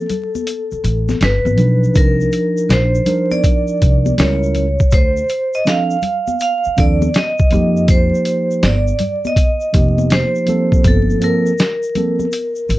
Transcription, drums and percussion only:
0.10 closed hi-hat medium
0.10 low conga soft
0.10 shaker soft
0.35 high conga soft
0.35 shaker soft
0.47 closed hi-hat medium
0.47 shaker medium
0.71 shaker soft
0.84 closed hi-hat medium
0.84 shaker soft
1.09 snare soft
1.09 high conga medium
1.09 shaker soft
1.21 snare loud
1.21 closed hi-hat medium
1.21 shaker medium
1.46 high conga medium
1.46 shaker soft
1.58 closed hi-hat medium
1.58 low conga medium
1.58 shaker soft
1.84 shaker soft
1.95 kick loud
1.95 closed hi-hat medium
1.95 shaker medium
2.21 shaker soft
2.32 closed hi-hat medium
2.32 shaker soft
2.57 shaker medium
2.70 snare loud
2.70 closed hi-hat medium
2.70 shaker medium
2.95 shaker soft
3.06 closed hi-hat medium
3.06 low conga medium
3.06 shaker soft
3.31 high conga soft
3.31 shaker soft
3.44 kick medium
3.44 closed hi-hat medium
3.44 shaker medium
3.68 shaker soft
3.82 kick medium
3.82 closed hi-hat medium
3.82 shaker soft
4.06 high conga medium
4.06 shaker soft
4.18 snare loud
4.18 closed hi-hat medium
4.18 shaker medium
4.43 shaker soft
4.55 closed hi-hat medium
4.55 low conga soft
4.55 shaker soft
4.80 kick medium
4.80 shaker soft
4.91 kick loud
4.91 closed hi-hat medium
4.91 shaker medium
5.17 shaker soft
5.29 closed hi-hat medium
5.29 shaker soft
5.54 shaker soft
5.66 snare medium
5.66 closed hi-hat medium
5.66 shaker medium
5.91 shaker soft
6.02 closed hi-hat medium
6.02 low conga soft
6.02 shaker soft
6.28 high conga soft
6.28 shaker medium
6.40 closed hi-hat medium
6.40 shaker medium
6.64 shaker soft
6.77 kick medium
6.77 closed hi-hat medium
6.77 shaker soft
7.02 high conga medium
7.02 shaker soft
7.14 snare loud
7.14 closed hi-hat medium
7.14 shaker medium
7.38 kick loud
7.38 shaker soft
7.51 closed hi-hat medium
7.51 low conga soft
7.51 shaker soft
7.77 shaker soft
7.88 kick loud
7.88 closed hi-hat medium
7.88 shaker medium
8.15 shaker soft
8.25 closed hi-hat medium
8.25 shaker soft
8.51 shaker soft
8.63 snare loud
8.63 closed hi-hat medium
8.63 shaker medium
8.87 shaker soft
8.99 closed hi-hat medium
8.99 low conga medium
8.99 shaker soft
9.25 high conga soft
9.25 shaker medium
9.36 kick medium
9.36 closed hi-hat medium
9.36 shaker medium
9.61 shaker soft
9.74 kick medium
9.74 closed hi-hat medium
9.74 shaker soft
9.98 high conga medium
9.98 shaker soft
10.10 snare loud
10.10 closed hi-hat medium
10.10 shaker medium
10.35 shaker soft
10.47 closed hi-hat soft
10.47 low conga soft
10.47 shaker soft
10.72 kick medium
10.72 shaker soft
10.84 kick loud
10.84 closed hi-hat medium
10.84 shaker medium
11.10 shaker soft
11.22 closed hi-hat medium
11.22 shaker soft
11.46 shaker medium
11.59 snare loud
11.59 closed hi-hat medium
11.59 shaker medium
11.83 shaker soft
11.95 closed hi-hat medium
11.95 low conga medium
11.95 shaker soft
12.20 high conga soft
12.20 shaker soft
12.32 closed hi-hat medium
12.32 shaker medium
12.55 shaker soft
12.69 closed hi-hat medium
12.69 shaker soft

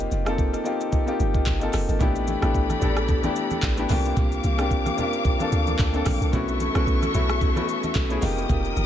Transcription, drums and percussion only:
0.00 shaker medium
0.12 shaker loud
0.26 cross-stick loud
0.26 shaker medium
0.38 kick loud
0.38 shaker medium
0.54 shaker medium
0.66 shaker loud
0.81 shaker soft
0.92 kick loud
0.92 shaker medium
1.08 shaker medium
1.20 shaker medium
1.34 kick loud
1.34 shaker medium
1.46 kick loud
1.46 clap medium
1.46 shaker medium
1.61 shaker soft
1.73 cross-stick medium
1.73 open hi-hat medium
1.73 shaker loud
1.89 shaker medium
2.00 kick loud
2.00 low conga medium
2.00 shaker medium
2.16 shaker medium
2.27 high conga medium
2.27 shaker loud
2.42 cross-stick loud
2.42 shaker medium
2.55 kick loud
2.55 shaker medium
2.70 high conga medium
2.70 shaker medium
2.82 low conga medium
2.82 shaker loud
2.97 cross-stick loud
2.97 shaker soft
3.08 kick loud
3.08 low conga medium
3.08 shaker medium
3.23 high conga medium
3.23 shaker medium
3.36 shaker medium
3.50 high conga medium
3.50 shaker medium
3.63 kick loud
3.63 clap medium
3.63 shaker medium
3.77 shaker soft
3.89 open hi-hat medium
3.89 high conga medium
3.89 low conga medium
3.89 shaker loud
4.05 shaker medium
4.17 kick loud
4.17 low conga medium
4.17 shaker medium
4.32 shaker medium
4.44 high conga medium
4.44 shaker loud
4.59 cross-stick loud
4.59 shaker medium
4.71 kick loud
4.71 shaker medium
4.86 high conga medium
4.86 shaker medium
4.98 low conga medium
4.98 shaker loud
5.13 shaker soft
5.25 kick loud
5.25 low conga medium
5.25 shaker medium
5.40 high conga medium
5.40 shaker medium
5.52 shaker medium
5.67 high conga medium
5.67 shaker soft
5.79 kick loud
5.79 clap medium
5.79 shaker medium
5.94 shaker soft
6.06 cross-stick medium
6.06 open hi-hat medium
6.06 high conga medium
6.06 low conga medium
6.06 shaker loud
6.22 shaker medium
6.33 kick loud
6.33 low conga medium
6.33 shaker medium
6.48 shaker medium
6.60 high conga medium
6.60 shaker loud
6.75 cross-stick loud
6.75 shaker medium
6.87 kick loud
6.87 shaker medium
7.02 high conga medium
7.02 shaker medium
7.14 low conga medium
7.14 shaker loud
7.29 cross-stick loud
7.29 shaker soft
7.41 kick loud
7.41 low conga medium
7.41 shaker medium
7.56 high conga medium
7.56 shaker medium
7.69 shaker medium
7.83 high conga medium
7.83 shaker medium
7.95 kick loud
7.95 clap medium
7.95 shaker medium
8.10 shaker soft
8.22 open hi-hat medium
8.22 high conga medium
8.22 low conga medium
8.22 shaker loud
8.38 shaker medium
8.49 kick loud
8.49 low conga medium
8.49 shaker medium
8.65 shaker medium
8.77 high conga medium
8.77 shaker loud

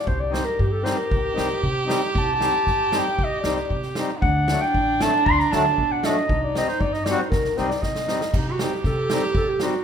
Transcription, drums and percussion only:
0.07 kick medium
0.34 snare medium
0.59 kick medium
0.86 snare medium
1.11 kick medium
1.37 snare medium
1.63 kick soft
1.90 snare medium
2.15 kick medium
2.41 snare medium
2.67 kick medium
2.67 snare soft
2.92 snare medium
3.19 kick medium
3.44 snare medium
3.70 kick medium
3.83 snare soft
3.95 snare medium
4.22 kick medium
4.48 snare loud
4.75 kick medium
5.01 snare loud
5.26 kick medium
5.40 snare soft
5.52 snare medium
5.78 kick soft
6.03 snare medium
6.29 kick medium
6.55 snare medium
6.69 snare soft
6.81 kick medium
6.94 snare soft
7.06 snare medium
7.32 kick medium
7.32 snare medium
7.45 snare soft
7.57 snare soft
7.71 snare medium
7.83 kick medium
7.83 snare medium
7.95 snare medium
8.08 snare medium
8.21 snare medium
8.34 kick medium
8.34 crash medium
8.59 snare medium
8.84 kick medium
8.84 snare soft
9.10 snare loud
9.35 kick medium
9.60 snare medium

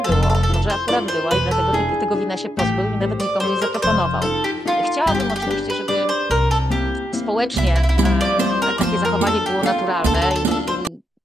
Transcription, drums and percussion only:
7.57 riq medium
7.99 riq medium
8.39 riq medium
8.81 riq medium
9.21 riq medium
9.63 riq medium
10.04 riq medium
10.45 riq medium

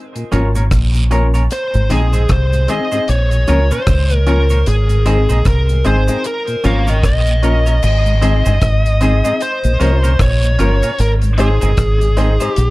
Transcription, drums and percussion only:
0.16 closed hi-hat medium
0.16 cabasa medium
0.32 closed hi-hat medium
0.32 cabasa medium
0.55 closed hi-hat soft
0.55 cabasa medium
0.71 kick loud
0.71 cross-stick loud
0.71 closed hi-hat medium
0.71 cabasa medium
0.71 long guiro medium
0.94 closed hi-hat medium
0.94 cabasa soft
1.11 closed hi-hat medium
1.11 cabasa medium
1.34 closed hi-hat medium
1.34 cabasa medium
1.51 closed hi-hat medium
1.51 cabasa medium
1.74 closed hi-hat soft
1.74 cabasa soft
1.90 closed hi-hat medium
1.90 cabasa medium
2.13 closed hi-hat medium
2.13 cabasa medium
2.29 kick loud
2.29 cross-stick loud
2.29 closed hi-hat medium
2.29 cabasa medium
2.53 closed hi-hat medium
2.53 cabasa soft
2.68 closed hi-hat medium
2.68 cabasa medium
2.92 closed hi-hat soft
2.92 cabasa medium
3.08 closed hi-hat medium
3.08 cabasa medium
3.31 closed hi-hat soft
3.31 cabasa soft
3.47 closed hi-hat medium
3.47 cabasa medium
3.71 closed hi-hat soft
3.71 cabasa medium
3.87 kick loud
3.87 cross-stick loud
3.87 closed hi-hat medium
3.87 cabasa medium
3.87 long guiro medium
4.10 closed hi-hat medium
4.10 cabasa soft
4.27 closed hi-hat medium
4.27 cabasa medium
4.50 closed hi-hat medium
4.50 cabasa medium
4.66 closed hi-hat medium
4.66 cabasa medium
4.89 closed hi-hat soft
4.89 cabasa soft
5.06 closed hi-hat medium
5.06 cabasa soft
5.29 closed hi-hat soft
5.29 cabasa medium
5.45 kick loud
5.45 cross-stick loud
5.45 closed hi-hat medium
5.45 cabasa medium
5.69 closed hi-hat medium
5.69 cabasa soft
5.84 closed hi-hat medium
5.84 cabasa medium
6.08 closed hi-hat medium
6.08 cabasa medium
6.24 closed hi-hat medium
6.24 cabasa medium
6.47 closed hi-hat soft
6.47 cabasa soft
6.64 closed hi-hat medium
6.64 cabasa medium
6.87 closed hi-hat medium
6.87 cabasa medium
7.03 kick loud
7.03 cross-stick loud
7.03 closed hi-hat medium
7.03 cabasa medium
7.03 long guiro medium
7.27 closed hi-hat medium
7.27 cabasa soft
7.43 closed hi-hat medium
7.43 cabasa medium
7.66 closed hi-hat medium
7.66 cabasa medium
7.83 crash medium
7.83 cabasa medium
8.06 closed hi-hat soft
8.06 cabasa soft
8.22 closed hi-hat medium
8.22 cabasa medium
8.46 closed hi-hat soft
8.46 cabasa medium
8.61 kick loud
8.61 cross-stick loud
8.61 closed hi-hat medium
8.61 cabasa medium
8.86 closed hi-hat medium
8.86 cabasa medium
9.01 closed hi-hat medium
9.01 cabasa medium
9.25 closed hi-hat medium
9.25 cabasa medium
9.40 closed hi-hat medium
9.40 cabasa medium
9.64 closed hi-hat soft
9.64 cabasa medium
9.80 closed hi-hat medium
9.80 cabasa soft
10.04 closed hi-hat soft
10.04 cabasa medium
10.19 kick loud
10.19 cross-stick loud
10.19 closed hi-hat medium
10.19 cabasa medium
10.19 long guiro medium
10.42 closed hi-hat medium
10.42 cabasa soft
10.59 closed hi-hat medium
10.59 cabasa medium
10.83 closed hi-hat medium
10.83 cabasa medium
10.99 closed hi-hat medium
10.99 cabasa medium
11.22 closed hi-hat soft
11.22 cabasa medium
11.38 closed hi-hat medium
11.38 cabasa medium
11.61 closed hi-hat medium
11.61 cabasa medium
11.77 kick loud
11.77 cross-stick loud
11.77 closed hi-hat medium
11.77 cabasa medium
12.01 closed hi-hat soft
12.01 cabasa medium
12.17 closed hi-hat medium
12.17 cabasa medium
12.40 closed hi-hat medium
12.40 cabasa medium
12.56 closed hi-hat medium
12.56 cabasa medium

